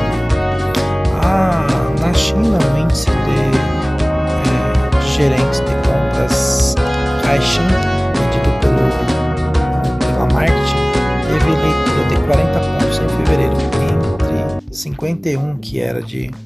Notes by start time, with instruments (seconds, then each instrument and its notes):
Already playing: tonewheel organ D#3 F#3 A#3 C#4 F#4, grand piano C#4 D#4 F#4 A#4 D#5, horn section C#4 D#4 G#4
0.12 fingered electric bass A#1, horn section F#4, closed hi-hat, tambourine
0.30 fingered electric bass F#1, horn section A#3 D#4 F#4, grand piano C#4 D#4 F#4 A#4 D#5, kick, clap, closed hi-hat, tambourine
0.59 snare, closed hi-hat, tambourine
0.76 fingered electric bass F#1, grand piano C#4 D#4 F#4 A#4 D#5, horn section C#4 D#4 G#4, snare, clap, closed hi-hat, tambourine
1.05 kick, closed hi-hat, tambourine
1.21 fingered electric bass G1, grand piano G2 C#4 D#4 G4 A#4 D#5, tonewheel organ D#3 G3 A#3 C#4 G4, horn section A#3 C#4 G4, kick, closed hi-hat, tambourine
1.52 closed hi-hat, tambourine
1.68 fingered electric bass A#1, grand piano C#4 D#4 F#4 A#4 D#5, snare, clap, closed hi-hat, tambourine
1.74 grand piano G4
1.97 fingered electric bass B1, closed hi-hat, tambourine
2.14 fingered electric bass C#2, grand piano C#4 D#4 F4 A#4 D#5, kick, clap, closed hi-hat, tambourine
2.20 grand piano G4
2.43 snare, closed hi-hat, tambourine
2.60 fingered electric bass A#1, grand piano C#4 D#4 G4 A#4 D#5, tonewheel organ C#4 A#4, snare, clap, closed hi-hat, tambourine
2.90 tonewheel organ G4 D#5, kick, closed hi-hat, tambourine
3.06 fingered electric bass G#1, grand piano G#2 C4 D#4 F#4 G#4 D#5, tonewheel organ F#3 G#3 C4 D#4 G#4, horn section C4 D#4 G#4, kick, closed hi-hat, tambourine
3.36 closed hi-hat, tambourine
3.53 fingered electric bass D#2, grand piano C4 D#4 F#4 G#4 C5, horn section G#4, snare, clap, closed hi-hat, tambourine
3.82 fingered electric bass C#2, horn section F#4, closed hi-hat, tambourine
3.99 fingered electric bass D#2, grand piano C4 D#4 F#4 G#4 D#5, horn section C4 D#4 F#4, kick, clap, closed hi-hat, tambourine
4.27 closed hi-hat, tambourine
4.46 fingered electric bass C2, grand piano C4 D#4 F#4 G#4 D5, snare, clap, closed hi-hat, tambourine
4.53 grand piano D#5
4.74 kick, closed hi-hat, tambourine
4.91 fingered electric bass C#2, grand piano C#3 B3 C#4 F4 G#4 C#5, tonewheel organ F3 G#3 B3 C#4 G#4, horn section G#3 B3 F4, kick, closed hi-hat, tambourine
5.07 horn section B3 F4 G#4, snare
5.21 closed hi-hat, tambourine
5.37 fingered electric bass B1, grand piano B3 C#4 F4 G#4 C#5, horn section A#4, snare, clap, closed hi-hat, tambourine
5.53 horn section B4
5.66 fingered electric bass C#2, horn section B3 F4 G#4, closed hi-hat, tambourine
5.84 fingered electric bass A#1, grand piano B3 C#4 F4 G#4 C#5, kick, clap, closed hi-hat, tambourine
6.13 snare, closed hi-hat, tambourine
6.30 fingered electric bass C2, grand piano B3 C#4 F4 G#4 C#5, snare, clap, closed hi-hat, tambourine
6.59 kick, closed hi-hat, tambourine
6.76 fingered electric bass C#2, grand piano C#3 B3 C#4 F4 G#4 B4, horn section B3 F4 G#4, kick, closed hi-hat, tambourine
7.06 closed hi-hat, tambourine
7.23 fingered electric bass B1, grand piano B3 C#4 F4 G#4 D#5, horn section G#4, snare, clap, closed hi-hat, tambourine
7.52 fingered electric bass G#1, horn section F#4, closed hi-hat, tambourine
7.69 fingered electric bass F#1, tonewheel organ E3 G#3 A3 C#4 F#4, grand piano A#3 E4 F#4 G#4 C#5, horn section A#3 C#4 F#4, kick, clap, closed hi-hat, tambourine
7.76 tonewheel organ A#3
7.98 snare, closed hi-hat, tambourine
8.14 fingered electric bass A#1, grand piano A#3 E4 F#4 G#4 C#5, horn section C#4 E4 G#4, snare, clap, closed hi-hat, tambourine
8.44 kick, closed hi-hat, tambourine
8.62 fingered electric bass B1, grand piano B2 A#3 D#4 F#4 A#4 D#5, tonewheel organ B2 D#3 F#3 F4 A#4, horn section A#3 D#4 F#4, kick, closed hi-hat, tambourine
8.68 tonewheel organ F#4
8.76 snare
8.91 closed hi-hat, tambourine
9.07 fingered electric bass D#2, grand piano B2 D#4 F#4 A#4 C#5, snare, clap, closed hi-hat, tambourine
9.14 grand piano D#5
9.37 fingered electric bass D#2, closed hi-hat, tambourine
9.54 fingered electric bass C#2, grand piano B3 D#4 F#4 A#4 F5, kick, clap, closed hi-hat, tambourine
9.61 grand piano F#5
9.84 fingered electric bass B1, snare, closed hi-hat, tambourine
10.01 fingered electric bass C2, grand piano B3 D#4 F#4 A#4 D#5, snare, clap, closed hi-hat, tambourine
10.30 kick, closed hi-hat, tambourine
10.47 fingered electric bass C#2, grand piano C#3 B3 C#4 F4 G#4 C#5, tonewheel organ F3 G#3 B3 C#4 G#4, horn section B3 G#4, kick, closed hi-hat, tambourine
10.53 tonewheel organ F#3, grand piano F#4
10.62 snare
10.77 closed hi-hat, tambourine
10.94 fingered electric bass B1, grand piano B3 C#4 F#4 G#4 B4, snare, clap, closed hi-hat, tambourine
11.22 fingered electric bass G#1, horn section F4, closed hi-hat, tambourine
11.33 horn section F#4
11.40 fingered electric bass C#2, grand piano C#3 B3 C#4 F4 G#4 B4, tonewheel organ F3 G#3 B3 C#4 G#4, horn section B3 F4 G#4, kick, clap, closed hi-hat, tambourine
11.46 grand piano C#5
11.69 snare, closed hi-hat, tambourine
11.86 fingered electric bass F1, grand piano B3 C#4 F4 G#4 A#4, snare, clap, closed hi-hat, tambourine
12.15 horn section A#3 D#4 F#4, kick, closed hi-hat, tambourine
12.33 fingered electric bass F#1, tonewheel organ D#3 F#3 A#3 C#4 F#4, grand piano A#3 C#4 D#4 F#4 C#5, kick, closed hi-hat, tambourine
12.63 closed hi-hat, tambourine
12.80 fingered electric bass G#1, grand piano A#3 C#4 D#4 F#4 C#5, snare, clap, closed hi-hat, tambourine
13.08 fingered electric bass A#1, grand piano A#5, closed hi-hat, tambourine
13.26 fingered electric bass C#2, grand piano A#3 C#4 D#4 F#4 G#4 G#5, kick, snare, clap, tambourine
13.55 snare, tambourine
13.64 grand piano F#5
13.72 fingered electric bass F1, grand piano A#3 C#4 D#4 F#4 G#4 F5, clap, mid tom, tambourine
13.89 floor tom
14.03 floor tom, tambourine
14.19 fingered electric bass F#1, tonewheel organ D#3 G#3 A#3, french horn section F#3 A#3 C#4 D#4, grand piano A#3 D#4 F#4 C#5, kick, closed hi-hat
14.49 closed hi-hat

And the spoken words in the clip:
mil. Ah, na China, o índice de, é, de gerentes de compras Caixin, medido pelo, pela marketing, teve leitura de 40 pontos em fevereiro, entre 51 que era de,